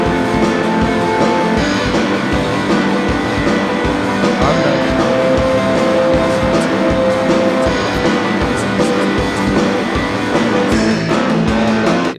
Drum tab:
CC |----------------|x---------------|--------------x-|----------------|
RD |----------------|----------------|----------------|----------------|
HH |o-o-o-o-o-o-o-o-|--o-o-o-o-o-o-o-|o-o-o-o-o-o-o---|--o-o-o-o-o-o-o-|
SD |----o-------o---|----o-------o---|----o-------o---|----o-------oo--|
BD |o--o----o-------|o--o----o-------|o--o----o-----o-|---o----o-------|

CC |----------------|x---------------|----------------|x---------------|
RD |----------------|----------------|----------------|--x-x-x-x-x-x-x-|
HH |o-o-o-o-o-o-o-o-|--o-o-o-o-o-o-o-|o-o-o-o-o-o-o---|----------------|
SD |----o-------o---|----o-------oo--|----o-------ooo-|----oo---o--o---|
BD |o--o----o-------|o--o----o-------|o--o----o-------|o-------o-------|